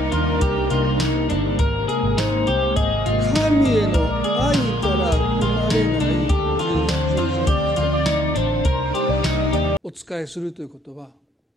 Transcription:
0.00 3.91 C3 medium
0.00 1.57 G3 medium
0.00 6.26 A#3 medium
0.00 1.57 D4 medium
0.00 0.12 D#4 medium
0.00 1.56 D#4 medium
0.00 0.12 A#4 medium
0.12 0.38 D#2 medium
0.12 0.41 F4 medium
0.12 1.26 A#4 medium
0.12 closed hi-hat soft
0.41 0.67 C2 medium
0.41 0.70 G4 medium
0.41 kick medium
0.41 closed hi-hat medium
0.70 0.97 C2 medium
0.70 1.00 F4 medium
0.70 closed hi-hat soft
1.00 1.31 C2 medium
1.00 1.29 D#4 medium
1.00 snare loud
1.00 closed hi-hat medium
1.29 1.56 G1 medium
1.29 1.59 D4 medium
1.29 closed hi-hat soft
1.59 1.85 G#1 medium
1.59 6.25 G#3 medium
1.59 1.88 A#4 medium
1.59 2.20 A#4 medium
1.59 kick loud
1.59 closed hi-hat medium
1.88 2.18 G#4 medium
1.88 closed hi-hat soft
2.03 2.16 G#1 medium
2.17 2.44 G#1 medium
2.17 2.47 D#4 medium
2.17 2.76 C5 medium
2.17 snare medium
2.17 closed hi-hat medium
2.47 2.73 C2 medium
2.47 2.76 G4 medium
2.47 closed hi-hat soft
2.76 3.03 G#1 medium
2.76 3.06 G#4 medium
2.76 3.31 D#5 loud
2.76 kick medium
2.76 closed hi-hat medium
3.06 3.32 G#1 medium
3.06 3.35 F4 medium
3.06 closed hi-hat soft
3.35 3.62 G#1 medium
3.35 3.65 D#4 medium
3.35 3.96 D#5 loud
3.35 snare medium
3.35 closed hi-hat medium
3.65 3.91 G#1 medium
3.65 3.94 D4 medium
3.65 closed hi-hat soft
3.94 4.20 A#1 medium
3.94 8.61 D3 medium
3.94 4.24 A#4 medium
3.94 4.55 D5 loud
3.94 kick loud
3.94 closed hi-hat medium
4.24 4.53 G#4 medium
4.24 closed hi-hat soft
4.39 4.52 A#1 medium
4.53 4.79 A#1 medium
4.53 4.83 F4 medium
4.53 4.82 A#4 medium
4.53 snare medium
4.53 closed hi-hat medium
4.82 5.09 D2 medium
4.82 5.12 G4 medium
4.82 5.96 A#4 medium
4.82 closed hi-hat soft
5.12 5.38 A#1 medium
5.12 5.41 G#4 medium
5.12 kick medium
5.12 closed hi-hat medium
5.41 5.67 A#1 medium
5.41 5.71 F4 medium
5.41 closed hi-hat soft
5.70 5.97 A#1 medium
5.70 6.00 D#4 medium
5.70 snare medium
5.70 closed hi-hat medium
6.00 6.26 C2 medium
6.00 6.30 D4 medium
6.00 closed hi-hat soft
6.29 6.55 D2 medium
6.29 8.62 F3 medium
6.29 8.62 C4 medium
6.29 6.59 G4 medium
6.29 6.91 A4 medium
6.29 kick loud
6.29 closed hi-hat medium
6.59 6.89 F4 medium
6.59 closed hi-hat soft
6.74 6.87 D2 medium
6.89 7.18 D2 medium
6.89 7.18 D4 medium
6.89 7.48 C5 medium
6.89 snare medium
6.89 closed hi-hat medium
7.17 7.44 F2 medium
7.17 7.47 F4 medium
7.17 closed hi-hat soft
7.47 7.73 D2 loud
7.47 7.76 G4 medium
7.47 7.89 D5 loud
7.47 kick medium
7.47 closed hi-hat medium
7.76 8.03 D2 medium
7.76 8.06 F4 medium
7.76 closed hi-hat soft
7.93 8.38 D5 medium
8.06 8.32 D2 medium
8.06 8.35 D#4 medium
8.06 snare medium
8.06 closed hi-hat medium
8.35 8.62 A1 medium
8.35 8.65 D4 medium
8.35 8.65 C5 medium
8.35 closed hi-hat soft
8.64 8.91 C2 medium
8.64 9.77 C3 medium
8.64 9.77 G3 medium
8.64 9.77 A#3 medium
8.64 9.77 D4 medium
8.64 9.77 D#4 medium
8.64 8.94 A#4 medium
8.64 9.11 C5 loud
8.64 kick loud
8.64 closed hi-hat medium
8.94 9.24 G4 medium
8.94 closed hi-hat soft
9.09 9.22 C2 medium
9.09 9.26 D5 loud
9.23 9.50 C2 medium
9.23 9.53 D#4 medium
9.23 9.55 D#5 loud
9.23 snare medium
9.23 closed hi-hat medium
9.53 9.77 D#2 medium
9.53 9.77 G4 medium
9.53 9.77 D5 medium
9.53 closed hi-hat soft

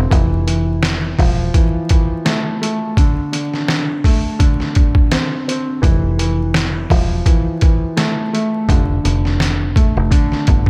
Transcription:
0.00 0.13 D3 medium
0.00 0.11 A3 medium
0.00 0.13 C4 medium
0.10 1.15 F1 loud
0.10 0.46 E3 medium
0.10 kick loud
0.10 closed hi-hat medium
0.47 1.53 E3 medium
0.47 closed hi-hat medium
0.83 snare loud
0.83 closed hi-hat medium
1.19 1.49 E1 medium
1.19 2.97 F3 medium
1.19 kick loud
1.19 open hi-hat medium
1.54 1.89 E3 medium
1.54 kick medium
1.54 closed hi-hat medium
1.89 2.97 E3 medium
1.89 kick loud
1.89 closed hi-hat medium
2.25 2.60 A3 medium
2.25 snare loud
2.25 closed hi-hat medium
2.61 2.97 A3 medium
2.61 closed hi-hat medium
2.97 3.31 D3 medium
2.97 kick loud
2.97 closed hi-hat loud
3.32 4.38 D3 medium
3.32 closed hi-hat medium
3.54 snare soft
3.68 snare loud
3.68 closed hi-hat medium
4.04 5.83 A3 medium
4.04 kick medium
4.04 open hi-hat medium
4.39 4.76 D3 medium
4.39 kick loud
4.39 closed hi-hat medium
4.60 snare soft
4.75 5.84 D3 medium
4.75 kick medium
4.75 closed hi-hat medium
4.95 kick loud
5.11 5.47 C4 medium
5.11 snare loud
5.11 closed hi-hat medium
5.48 5.83 C4 medium
5.48 closed hi-hat medium
5.82 6.86 F1 loud
5.82 6.17 E3 medium
5.82 kick loud
5.82 closed hi-hat medium
6.19 7.25 E3 medium
6.19 closed hi-hat medium
6.54 snare loud
6.54 closed hi-hat medium
6.90 7.20 E1 medium
6.90 8.69 F3 medium
6.90 kick medium
6.90 open hi-hat medium
7.26 7.61 E3 medium
7.26 kick loud
7.26 closed hi-hat medium
7.61 8.69 E3 medium
7.61 kick loud
7.61 closed hi-hat medium
7.97 8.32 A3 medium
7.97 snare loud
7.97 closed hi-hat medium
8.33 8.69 A3 medium
8.33 closed hi-hat medium
8.69 8.99 F1 loud
8.69 9.02 D3 medium
8.69 kick loud
8.69 closed hi-hat loud
9.04 9.93 F1 medium
9.04 10.09 D3 medium
9.04 closed hi-hat medium
9.25 snare soft
9.40 snare loud
9.40 closed hi-hat medium
9.76 10.70 A3 medium
9.76 kick medium
9.76 closed hi-hat medium
9.97 10.09 F1 medium
10.11 10.47 D3 loud
10.11 kick loud
10.11 closed hi-hat medium
10.32 muted fingered electric bass stroke soft
10.32 snare soft
10.47 10.70 G1 medium
10.47 10.70 D3 medium
10.47 kick medium
10.47 closed hi-hat medium
10.66 kick medium

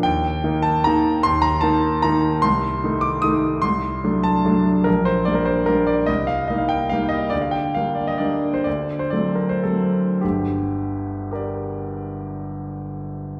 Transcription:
0.03 0.43 D#2 medium
0.03 0.63 G5 medium
0.44 0.81 D#3 soft
0.44 0.81 A#3 soft
0.44 0.81 D#4 soft
0.62 0.84 A5 medium
0.84 1.21 D#3 soft
0.84 1.21 A#3 soft
0.84 1.21 D#4 soft
0.84 1.24 A#5 medium
1.23 1.62 D#2 medium
1.23 1.43 C6 loud
1.42 1.62 A#5 medium
1.61 2.00 D#3 soft
1.61 2.00 A#3 soft
1.61 2.00 D#4 soft
1.61 2.03 A5 medium
2.02 2.40 D#3 soft
2.02 2.40 A#3 soft
2.02 2.40 D#4 soft
2.02 2.43 A#5 medium
2.42 2.82 C2 medium
2.42 3.02 C6 medium
2.84 3.20 D#3 soft
2.84 3.20 A3 soft
2.84 3.20 D#4 soft
3.01 3.22 D6 medium
3.22 3.60 D#3 soft
3.22 3.60 A3 soft
3.22 3.60 D#4 soft
3.22 3.63 D#6 medium
3.62 4.02 C2 soft
3.62 4.23 C6 medium
4.04 4.41 F#3 soft
4.04 4.42 A3 soft
4.04 4.42 D4 soft
4.24 4.87 A5 medium
4.45 4.83 F#3 soft
4.45 4.83 A3 soft
4.45 4.83 D4 soft
4.84 5.25 A#1 soft
4.84 5.05 A#4 medium
5.05 5.26 C5 medium
5.25 5.64 G3 soft
5.25 5.64 A#3 soft
5.25 5.64 D4 soft
5.25 5.36 D5 medium
5.35 5.46 A#4 medium
5.45 5.67 C5 medium
5.66 6.05 G3 soft
5.66 6.04 A#3 soft
5.66 6.05 D4 soft
5.66 5.87 A#4 medium
5.87 6.07 D5 medium
6.06 6.47 C2 soft
6.06 6.27 D#5 medium
6.27 6.48 F5 medium
6.48 6.86 G3 soft
6.48 6.87 A#3 soft
6.48 6.87 D#4 soft
6.48 6.58 D#5 medium
6.58 6.69 F5 medium
6.69 6.90 G5 medium
6.89 7.28 G3 soft
6.89 7.29 A#3 soft
6.89 7.29 D#4 soft
6.89 7.11 F5 medium
7.09 7.31 D#5 medium
7.30 7.73 D2 soft
7.30 7.41 D5 medium
7.41 7.52 F5 medium
7.51 7.74 G5 medium
7.75 8.17 G3 soft
7.75 8.17 A#3 soft
7.75 8.17 D4 soft
7.75 7.97 F5 medium
7.95 8.07 D5 soft
8.07 8.19 D#5 medium
8.18 8.62 G3 soft
8.18 8.62 A#3 soft
8.18 8.62 D4 soft
8.18 8.54 D5 medium
8.54 8.65 C5 medium
8.64 9.11 D2 soft
8.64 8.99 D5 medium
8.99 9.12 C5 medium
9.10 9.60 F#3 soft
9.10 9.60 A3 soft
9.10 9.61 C4 soft
9.10 9.36 D5 medium
9.35 9.49 A#4 soft
9.49 9.64 C5 medium
9.63 10.19 F#3 soft
9.63 10.19 A3 soft
9.63 10.19 C4 soft
9.63 10.22 A4 soft
10.21 13.40 G1 soft
10.21 13.40 D2 soft
10.21 11.30 G4 soft
11.31 13.40 G4 soft
11.31 13.40 A#4 soft
11.31 13.40 D5 soft

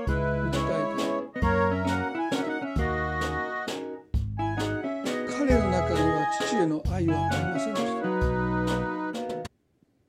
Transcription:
0.07 0.66 C#2 medium
0.07 0.50 G#3 medium
0.07 0.52 E4 medium
0.07 0.54 B4 medium
0.07 kick medium
0.07 closed hi-hat soft
0.52 1.19 G#3 medium
0.52 0.77 B3 soft
0.52 0.77 C#4 soft
0.52 1.18 E4 medium
0.52 0.77 E4 soft
0.52 0.77 G#4 soft
0.52 1.19 C#5 medium
0.52 snare medium
0.52 closed hi-hat soft
0.97 1.22 B3 medium
0.97 1.22 C#4 medium
0.97 1.22 E4 medium
0.97 1.22 G#4 medium
0.97 snare medium
0.97 closed hi-hat soft
1.34 1.42 B3 medium
1.34 1.41 D#5 medium
1.42 2.01 F#2 loud
1.42 1.70 A#3 medium
1.42 2.08 A#4 medium
1.42 1.73 C#5 loud
1.42 kick medium
1.42 closed hi-hat soft
1.71 1.84 C#4 medium
1.71 1.87 E5 medium
1.85 2.11 A#3 medium
1.85 2.14 C#4 medium
1.85 2.11 C#4 soft
1.85 2.11 F#4 soft
1.85 2.11 A#4 medium
1.85 2.19 F#5 medium
1.85 snare medium
1.85 closed hi-hat soft
2.15 2.30 E4 medium
2.15 2.33 G#5 medium
2.31 2.56 A#3 medium
2.31 2.56 C#4 medium
2.31 2.37 C#4 medium
2.31 2.56 F#4 medium
2.31 2.56 A#4 medium
2.31 2.41 F#5 loud
2.31 snare medium
2.31 closed hi-hat soft
2.38 2.46 C#4 medium
2.42 2.48 E5 medium
2.47 2.61 D#4 medium
2.47 2.63 F#5 loud
2.62 2.76 C#4 medium
2.62 2.79 E5 medium
2.75 3.36 D#2 loud
2.75 3.65 A#3 medium
2.75 3.65 F#4 medium
2.75 kick medium
2.75 closed hi-hat soft
2.80 3.66 D#5 medium
3.21 3.47 C#4 soft
3.21 3.47 D#4 soft
3.21 3.47 F#4 soft
3.21 3.47 A#4 medium
3.21 snare medium
3.21 closed hi-hat medium
3.67 3.93 C#4 medium
3.67 3.93 D#4 medium
3.67 3.93 F#4 medium
3.67 3.93 A#4 medium
3.67 snare medium
3.67 closed hi-hat soft
4.14 4.73 G#1 medium
4.14 kick medium
4.14 closed hi-hat soft
4.38 4.57 E4 medium
4.38 4.60 G#5 medium
4.57 4.85 B3 soft
4.57 4.82 D#4 medium
4.57 4.84 D#4 soft
4.57 4.84 F#4 soft
4.57 4.84 G#4 medium
4.57 4.84 F#5 medium
4.57 snare medium
4.57 closed hi-hat soft
4.83 5.03 C#4 medium
4.83 5.05 E5 medium
5.04 5.29 B3 soft
5.04 5.28 B3 medium
5.04 5.29 D#4 soft
5.04 5.29 F#4 medium
5.04 5.29 G#4 medium
5.04 5.29 D#5 medium
5.04 snare medium
5.04 closed hi-hat soft
5.29 5.48 B3 medium
5.29 5.51 D#5 medium
5.50 6.08 E1 loud
5.50 5.92 B3 medium
5.50 6.15 G#4 medium
5.50 5.97 E5 medium
5.50 kick medium
5.50 closed hi-hat soft
5.94 6.19 B3 medium
5.94 6.19 D#4 soft
5.94 6.60 E4 medium
5.94 6.19 E4 soft
5.94 6.19 G#4 medium
5.94 6.61 D#5 medium
5.94 6.61 G#5 medium
5.94 snare medium
5.94 closed hi-hat soft
6.40 6.65 B3 medium
6.40 6.65 D#4 medium
6.40 6.65 E4 medium
6.40 6.65 G#4 medium
6.40 snare medium
6.40 closed hi-hat soft
6.85 7.44 F#1 loud
6.85 kick medium
6.85 closed hi-hat soft
7.08 7.28 E4 medium
7.08 7.29 G#5 medium
7.29 7.55 A#3 medium
7.29 7.55 C#4 medium
7.29 7.54 C#4 medium
7.29 7.56 E4 soft
7.29 7.55 F#4 medium
7.29 7.55 F#5 medium
7.29 snare medium
7.29 closed hi-hat medium
7.54 7.75 C#4 medium
7.54 7.76 E5 medium
7.74 8.01 A#3 medium
7.74 8.00 C#4 soft
7.74 8.01 E4 medium
7.74 8.01 F#4 medium
7.74 8.01 C#5 medium
7.74 snare medium
7.74 closed hi-hat soft
7.78 8.00 A#3 medium
8.01 9.12 F#3 medium
8.01 9.10 D#4 medium
8.01 9.10 B4 medium
8.21 8.82 B1 medium
8.21 kick medium
8.21 closed hi-hat soft
8.67 8.93 A#3 soft
8.67 8.93 B3 soft
8.67 8.93 D#4 soft
8.67 8.93 F#4 medium
8.67 snare medium
8.67 closed hi-hat medium
9.13 9.39 A#3 medium
9.13 9.39 B3 medium
9.13 9.39 D#4 medium
9.13 9.40 F#4 medium
9.13 snare soft
9.29 mid tom soft
9.45 floor tom medium

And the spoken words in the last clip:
訴えてる。彼の中には父への愛はありませんでした。